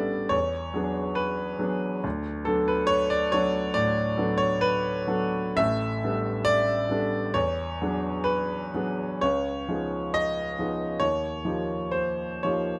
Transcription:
0.00 0.35 A1 medium
0.00 0.36 A2 medium
0.00 0.35 G3 soft
0.00 0.35 B3 soft
0.00 0.36 D4 soft
0.00 0.36 A4 medium
0.00 0.31 D5 loud
0.00 0.35 E5 loud
0.29 0.74 E2 medium
0.29 1.17 C#5 loud
0.74 1.57 F#3 medium
0.74 1.58 B3 medium
0.74 1.58 D4 soft
0.74 1.58 G#4 medium
1.15 2.03 B4 medium
1.59 1.99 F#3 medium
1.59 1.99 B3 soft
1.59 2.00 D4 soft
1.59 1.99 G#4 medium
2.04 2.45 D2 medium
2.45 3.29 F#3 soft
2.45 3.29 B3 soft
2.45 3.29 D4 soft
2.45 2.67 A4 medium
2.68 2.89 B4 medium
2.87 3.10 C#5 loud
3.10 3.32 D5 loud
3.32 3.72 F#3 medium
3.32 3.73 B3 soft
3.32 3.73 D4 soft
3.32 3.73 A4 medium
3.32 3.76 C#5 loud
3.74 4.17 A2 medium
3.74 4.39 D5 loud
4.17 5.03 F#3 medium
4.17 5.04 B3 medium
4.17 5.04 D4 soft
4.17 5.04 A4 medium
4.38 4.60 C#5 loud
4.61 5.57 B4 loud
5.07 5.53 F#3 medium
5.07 5.52 B3 medium
5.07 5.53 D4 medium
5.07 5.53 A4 medium
5.56 6.00 A1 medium
5.56 6.01 A2 medium
5.56 6.46 E5 loud
6.04 6.88 G3 soft
6.04 6.87 B3 soft
6.04 6.87 D4 soft
6.04 6.88 A4 medium
6.45 7.34 D5 loud
6.89 7.31 G3 soft
6.89 7.31 B3 soft
6.89 7.31 D4 medium
6.89 7.32 A4 medium
7.34 7.79 E2 medium
7.34 8.26 C#5 loud
7.82 8.70 F#3 medium
7.82 8.70 B3 soft
7.82 8.70 D4 medium
7.82 8.70 G#4 medium
8.24 9.20 B4 medium
8.74 9.18 F#3 medium
8.74 9.18 B3 medium
8.74 9.18 D4 soft
8.74 9.19 G#4 medium
9.21 9.68 C#2 medium
9.21 10.14 C#5 loud
9.69 10.54 F3 soft
9.69 10.55 B3 soft
9.69 10.55 D#4 soft
9.69 10.55 G#4 soft
10.14 11.02 D#5 loud
10.59 10.98 F3 soft
10.59 10.99 B3 soft
10.59 10.99 D#4 soft
10.59 10.99 G#4 soft
11.00 11.44 D#2 medium
11.00 11.93 C#5 loud
11.45 12.39 F3 soft
11.45 12.40 A#3 soft
11.45 12.40 D#4 soft
11.45 12.40 G4 soft
11.91 12.43 C5 medium
12.43 12.79 F3 soft
12.43 12.79 A#3 soft
12.43 12.79 D#4 soft
12.43 12.79 G4 soft
12.43 12.79 C#5 medium

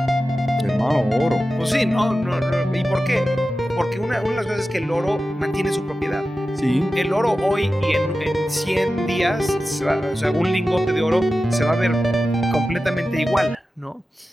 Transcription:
0.00 2.15 C3 medium
0.08 0.18 F5 loud
0.20 1.00 A3 medium
0.29 0.37 F5 medium
0.38 0.47 F5 loud
0.48 0.59 F5 loud
0.59 1.39 A4 medium
0.69 0.78 D#5 medium
0.79 0.89 D#5 loud
0.90 1.00 D#5 loud
1.01 1.80 A3 medium
1.11 1.19 F5 loud
1.20 1.29 F5 loud
1.31 1.40 F5 loud
1.40 2.21 A4 medium
1.51 1.59 D#5 medium
1.60 1.70 D#5 medium
1.72 1.80 D#5 medium
1.81 2.21 A3 medium
1.91 2.00 D#5 medium
2.01 2.09 D#5 medium
2.10 2.20 D#5 medium
2.22 3.46 C3 medium
2.32 2.41 D5 loud
2.42 2.51 D5 medium
2.52 2.62 D5 loud
2.64 3.05 F#3 medium
2.74 2.84 D5 medium
2.85 2.94 D5 medium
2.95 3.05 D5 loud
3.06 3.45 F#3 medium
3.16 3.25 C5 medium
3.26 3.36 C5 medium
3.38 3.48 C5 medium
3.49 4.80 A#2 medium
3.59 3.69 A#4 medium
3.70 3.79 A#4 medium
3.81 3.92 A#4 medium
3.92 4.35 G3 medium
4.03 4.12 A4 medium
4.13 4.24 A4 medium
4.25 4.37 A4 medium
4.36 4.79 G3 medium
4.46 4.57 A4 medium
4.58 4.68 A4 medium
4.70 4.83 A4 medium
4.83 6.19 D3 medium
4.94 5.06 G4 medium
5.08 5.18 G4 medium
5.19 5.31 G4 medium
5.30 5.77 G3 medium
5.41 5.53 G4 medium
5.54 5.64 G4 medium
5.65 5.77 G4 medium
5.78 6.20 G3 soft
5.88 6.00 G4 medium
6.02 6.12 G4 medium
6.13 6.24 G4 medium
6.25 7.58 D3 medium
6.37 6.47 G4 medium
6.48 6.57 G4 medium
6.58 6.70 G4 medium
6.69 7.15 F#3 soft
6.81 6.91 G4 medium
6.92 7.04 G4 medium
7.05 7.16 G4 medium
7.16 7.57 F#3 soft
7.27 7.37 G4 medium
7.38 7.50 G4 medium
7.51 7.62 G4 medium
7.62 10.08 G2 medium
7.72 7.82 C5 medium
7.83 7.93 C5 loud
7.94 8.04 C5 loud
8.04 8.46 D3 medium
8.15 8.25 A#4 medium
8.26 8.34 A#4 loud
8.35 8.46 A#4 medium
8.47 9.29 D3 medium
8.56 8.66 A#4 medium
8.67 8.75 A#4 loud
8.77 8.87 A#4 loud
8.88 10.11 A#3 medium
8.98 9.08 F4 medium
9.09 9.19 F4 medium
9.20 9.29 F4 medium
9.30 9.70 D3 medium
9.40 9.47 G4 medium
9.49 9.59 G4 loud
9.60 9.70 G4 loud
9.71 10.12 D3 medium
9.81 9.89 G4 medium
9.90 10.01 G4 medium
10.03 10.12 G4 loud
10.13 11.39 A2 medium
10.25 10.33 F#4 medium
10.34 10.43 F#4 loud
10.45 10.55 F#4 loud
10.55 10.99 A3 medium
10.67 10.76 F#4 medium
10.77 10.86 F#4 loud
10.87 10.98 F#4 loud
11.00 11.43 A3 medium
11.12 11.21 F#4 medium
11.22 11.30 F#4 loud
11.31 11.42 F#4 loud
11.44 12.62 A#2 medium
11.53 11.61 D5 loud
11.62 11.72 D5 loud
11.73 11.83 D5 loud
11.83 12.23 A#3 medium
11.94 12.03 D5 loud
12.05 12.12 D5 loud
12.14 12.24 D5 loud
12.24 12.65 A#3 medium
12.34 12.42 G5 medium
12.43 12.53 G5 loud
12.54 12.64 G5 loud
12.65 13.55 C3 medium
12.75 12.85 D5 medium
12.86 12.95 D5 medium
12.97 13.06 D5 loud
13.06 13.46 A#3 medium
13.16 13.26 D#5 medium
13.27 13.36 D#5 loud
13.37 13.46 D#5 loud
13.48 13.55 A#3 medium

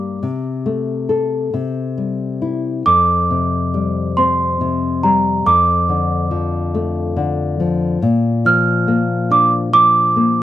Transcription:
0.00 0.18 G2 medium
0.00 0.21 G3 soft
0.00 0.18 A#3 soft
0.00 2.38 D6 medium
0.23 1.50 C3 medium
0.66 1.51 A3 soft
1.09 1.52 A4 soft
1.54 2.82 C3 medium
1.98 2.83 G3 soft
2.42 2.85 E4 soft
2.86 5.42 F2 medium
2.86 4.13 D6 medium
3.30 4.60 C3 soft
3.74 5.03 G3 soft
4.17 5.42 C4 soft
4.17 5.06 C6 medium
4.61 5.43 C3 soft
5.03 5.45 G3 medium
5.03 5.47 A#5 medium
5.46 7.98 F2 medium
5.46 7.56 D6 medium
5.89 7.15 D3 soft
6.31 7.59 F3 soft
6.74 7.98 A3 medium
7.17 7.99 D3 medium
7.60 8.01 F3 medium
8.02 10.42 A#2 medium
8.45 9.72 F3 medium
8.45 9.27 F6 medium
8.88 10.15 A#3 soft
9.30 10.42 D4 medium
9.30 9.50 D6 medium
9.73 10.42 F3 medium
9.73 10.42 D6 loud
10.16 10.42 A#3 soft

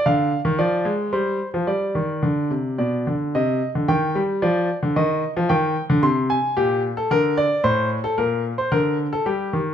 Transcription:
0.06 0.30 D3 medium
0.06 0.39 F5 medium
0.45 0.58 D#3 medium
0.58 0.85 F3 medium
0.58 0.92 D5 medium
0.85 1.12 G#3 medium
1.13 1.38 G3 medium
1.13 1.47 C5 medium
1.54 1.67 F3 medium
1.67 1.95 G3 medium
1.67 2.75 D5 medium
1.95 2.22 D#3 medium
2.23 2.50 D3 medium
2.50 2.78 C3 medium
2.78 3.06 B2 medium
2.78 3.13 D5 medium
3.07 3.34 D3 medium
3.35 3.60 C3 medium
3.35 3.69 D#5 medium
3.75 3.88 D3 medium
3.88 4.15 D#3 medium
3.88 4.22 G5 medium
4.15 4.42 G3 medium
4.42 4.68 F3 medium
4.42 4.76 D5 medium
4.83 4.96 D3 medium
4.96 5.21 D#3 medium
4.96 5.30 D#5 medium
5.37 5.50 F3 medium
5.49 5.75 D#3 medium
5.49 5.83 G5 medium
5.90 6.03 D3 medium
6.03 6.36 C3 medium
6.03 6.29 C6 medium
6.30 6.56 G#5 medium
6.57 6.90 A#2 medium
6.57 6.82 G4 medium
6.97 7.10 A4 medium
7.11 7.44 D3 medium
7.11 7.37 A#4 medium
7.38 7.63 D5 medium
7.64 7.97 A2 medium
7.64 7.89 C5 medium
8.04 8.17 A4 medium
8.18 8.51 A#2 medium
8.18 8.43 A#4 medium
8.58 8.71 C5 medium
8.72 9.05 D3 medium
8.72 8.97 A#4 medium
9.13 9.25 A4 medium
9.26 9.52 G3 medium
9.26 9.60 G4 medium
9.53 9.73 D#3 medium

